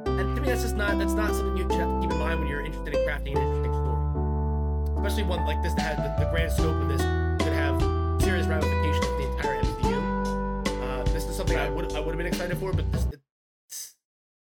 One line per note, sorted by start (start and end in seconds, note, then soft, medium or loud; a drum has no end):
0.06 0.84 C2 medium
0.06 3.30 C3 medium
0.06 0.47 G4 medium
0.47 0.88 F#4 medium
0.88 2.07 C2 medium
0.88 1.68 G3 soft
0.88 1.69 C4 soft
0.88 1.28 E4 medium
0.88 1.68 E4 soft
1.28 1.67 G4 medium
1.70 2.50 G3 soft
1.70 2.50 C4 soft
1.70 2.50 E4 soft
1.70 2.10 A4 medium
2.10 2.49 C2 medium
2.10 2.93 B4 medium
2.52 2.90 G1 medium
2.93 3.31 A1 medium
2.93 3.05 C5 medium
3.34 4.11 D2 medium
3.34 6.55 D3 medium
3.34 4.53 A4 medium
4.15 5.33 D2 medium
4.15 4.94 A3 soft
4.15 4.94 D4 soft
4.15 4.94 F#4 soft
4.96 5.75 A3 soft
4.96 5.75 D4 soft
4.96 5.75 F#4 soft
5.37 5.74 D2 medium
5.37 5.75 A5 medium
5.78 6.15 A1 medium
5.78 5.97 F#5 medium
5.78 snare soft
5.98 6.16 E5 medium
5.98 high tom medium
6.18 6.60 B1 medium
6.18 6.55 D5 medium
6.18 mid tom medium
6.38 floor tom medium
6.58 7.35 E2 medium
6.58 9.80 E3 medium
6.58 6.99 G4 medium
6.58 kick loud
6.58 closed hi-hat medium
6.99 7.40 F#4 medium
6.99 closed hi-hat medium
7.39 8.57 E2 medium
7.39 8.18 E4 soft
7.39 7.81 E4 medium
7.39 8.18 G4 medium
7.39 8.18 F#5 soft
7.39 cross-stick medium
7.39 closed hi-hat medium
7.80 8.22 G4 medium
7.80 kick medium
7.80 closed hi-hat medium
8.20 9.00 G3 soft
8.20 9.00 E4 soft
8.20 9.00 F#4 soft
8.20 8.62 F#4 medium
8.20 kick medium
8.20 closed hi-hat medium
8.60 8.98 E2 loud
8.60 9.44 B4 loud
8.60 closed hi-hat medium
9.02 9.40 B1 medium
9.02 cross-stick medium
9.02 closed hi-hat medium
9.22 closed hi-hat soft
9.42 9.80 D1 medium
9.42 9.81 A4 medium
9.42 closed hi-hat medium
9.63 kick medium
9.83 10.61 G1 loud
9.83 13.11 G3 medium
9.83 10.66 B4 medium
9.83 kick medium
9.83 closed hi-hat medium
10.25 closed hi-hat medium
10.65 11.86 G1 loud
10.65 11.46 D4 soft
10.65 11.46 G4 soft
10.65 11.04 A4 medium
10.65 11.46 B4 medium
10.65 cross-stick medium
10.65 closed hi-hat medium
11.06 kick medium
11.06 closed hi-hat medium
11.47 12.30 D4 soft
11.47 12.30 G4 soft
11.47 12.30 B4 medium
11.47 kick medium
11.47 closed hi-hat medium
11.90 12.29 G1 medium
11.90 closed hi-hat medium
12.32 12.75 D1 medium
12.32 snare medium
12.52 high tom medium
12.73 13.11 B1 medium
12.73 mid tom medium
12.94 floor tom medium